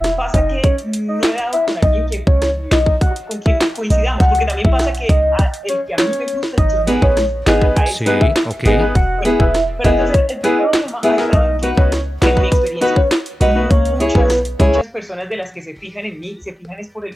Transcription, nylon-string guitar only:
6.87 7.05 B3 medium
6.87 7.06 D#4 medium
6.87 7.06 G#4 medium
7.46 7.65 B3 medium
7.46 7.65 D#4 medium
7.46 7.65 G#4 medium
8.06 8.24 B3 medium
8.06 8.25 D#4 medium
8.06 8.25 G#4 medium
8.65 8.84 B3 medium
8.65 8.84 D#4 medium
8.65 8.84 G#4 medium
9.25 9.43 B3 medium
9.25 9.43 E4 medium
9.25 9.44 G#4 medium
9.84 10.03 B3 medium
9.84 10.03 E4 medium
9.84 10.03 G#4 medium
10.44 10.62 B3 medium
10.44 10.62 E4 medium
10.44 10.62 G#4 loud
11.03 11.21 B3 medium
11.03 11.22 E4 medium
11.03 11.22 G#4 medium
11.62 11.81 D#4 medium
11.62 11.81 F#4 medium
11.62 11.81 B4 medium
12.22 12.40 D#4 medium
12.22 12.40 F#4 medium
12.22 12.41 B4 loud
12.81 13.00 D#4 medium
12.81 13.00 F#4 medium
12.81 13.00 B4 medium
13.41 13.59 D#4 medium
13.41 13.59 F#4 medium
13.41 13.60 B4 medium
14.00 14.18 E4 medium
14.00 14.19 G#4 medium
14.00 14.19 C#5 medium
14.59 14.78 E4 medium
14.59 14.78 G#4 medium
14.59 14.78 C#5 medium

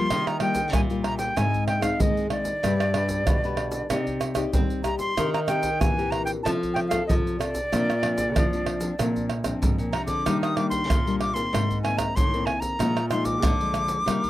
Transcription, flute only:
0.00 0.29 C6 loud
0.27 0.40 A#5 medium
0.41 0.71 G5 medium
0.74 0.81 G#5 medium
1.03 1.18 A#5 medium
1.18 1.39 G5 medium
1.37 1.67 G#5 medium
1.67 1.84 G5 medium
1.82 2.02 F5 medium
2.01 2.30 D#5 medium
2.31 4.18 D5 medium
4.84 4.98 A#5 medium
4.99 5.30 C6 medium
5.34 5.40 A#5 medium
5.47 5.82 G5 medium
5.80 6.12 G#5 medium
6.11 6.24 A#5 medium
6.25 6.31 G5 medium
6.43 6.50 A5 medium
6.74 6.80 G5 medium
6.88 7.05 F5 medium
7.07 7.14 D#5 medium
7.37 9.26 D5 medium
9.92 10.06 A#5 medium
10.06 10.38 D6 medium
10.42 10.58 D#6 medium
10.56 10.69 D6 medium
10.70 11.16 C6 medium
11.20 11.35 D6 loud
11.34 11.82 C6 medium
11.83 11.99 G#5 medium
11.98 12.17 A#5 medium
12.16 12.47 C6 medium
12.46 12.62 G#5 medium
12.60 13.09 A#5 medium
13.09 13.26 C6 medium
13.25 14.29 D6 loud

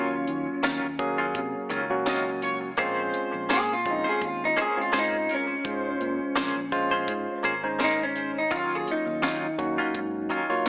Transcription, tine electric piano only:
0.00 0.88 F#3 medium
0.00 0.88 A#3 medium
0.00 0.88 C#4 medium
0.00 0.88 F4 medium
0.99 1.79 F#3 loud
0.99 1.79 A#3 medium
0.99 1.79 C#4 loud
0.99 1.79 G#4 loud
1.90 2.69 F#3 medium
1.90 2.69 A#3 medium
1.90 2.69 C#4 medium
1.90 2.69 F#4 medium
2.78 3.75 G#3 medium
2.78 3.75 C4 medium
2.78 3.75 C#4 medium
2.78 3.75 F4 loud
3.86 4.66 G#3 medium
3.86 4.66 C4 medium
3.86 4.66 C#4 medium
3.86 4.66 F4 loud
4.77 5.55 G#3 medium
4.77 5.55 C4 medium
4.77 5.56 C#4 medium
4.77 5.56 F4 medium
5.65 6.61 G#3 medium
5.65 6.61 C#4 medium
5.65 6.61 F4 medium
5.65 6.61 C5 medium
6.72 7.52 G#3 loud
6.72 7.52 C#4 medium
6.72 7.52 F4 loud
6.72 7.52 C5 medium
7.64 8.42 G#3 medium
7.64 8.42 C#4 medium
7.64 8.42 D#4 medium
7.64 8.42 C5 medium
8.51 9.48 F#3 medium
8.51 9.48 A#3 medium
8.51 9.48 C#4 medium
8.51 9.48 F4 medium
9.58 10.39 F#3 medium
9.58 10.39 A#3 medium
9.58 10.39 C#4 medium
9.58 10.39 F#4 medium
10.50 10.68 F#3 medium
10.50 10.68 A#3 medium
10.50 10.68 F4 loud
10.50 10.68 C#5 medium

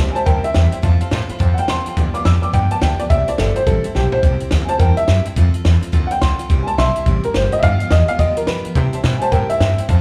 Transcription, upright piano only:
0.11 0.13 G#5 medium
0.15 0.25 C5 medium
0.15 0.26 A5 medium
0.26 0.42 A#4 medium
0.26 0.43 G5 loud
0.44 0.72 E5 loud
1.54 1.56 F#5 medium
1.59 1.69 G5 loud
1.69 1.97 C6 medium
2.14 2.25 D6 loud
2.25 2.42 E6 medium
2.42 2.53 D6 medium
2.53 2.70 G5 loud
2.71 2.82 A5 medium
2.82 2.99 G5 medium
3.00 3.10 D5 medium
3.10 3.27 E5 loud
3.29 3.39 D5 loud
3.39 3.56 A4 loud
3.56 3.66 C5 loud
3.67 3.84 A4 loud
3.96 4.12 G4 loud
4.12 4.23 C5 loud
4.64 4.79 C5 medium
4.64 4.66 G#5 medium
4.69 4.80 A5 medium
4.79 4.96 A#4 medium
4.79 4.97 G5 medium
4.97 5.25 E5 loud
6.07 6.09 F#5 medium
6.11 6.21 G5 medium
6.21 6.66 C6 medium
6.63 6.65 G#5 medium
6.67 6.78 A5 medium
6.78 7.04 E5 loud
6.78 7.06 C6 loud
7.25 7.35 A#4 loud
7.35 7.52 C5 medium
7.53 7.63 D#5 loud
7.59 7.61 E5 medium
7.63 7.90 F5 loud
7.92 8.08 D#5 loud
8.09 8.19 F5 medium
8.19 8.36 D#5 loud
8.37 8.47 A#4 medium
8.48 8.64 B4 loud
9.18 9.31 C5 medium
9.18 9.19 G#5 medium
9.22 9.32 A5 medium
9.32 9.48 A#4 medium
9.32 9.49 G5 medium
9.50 9.77 E5 loud

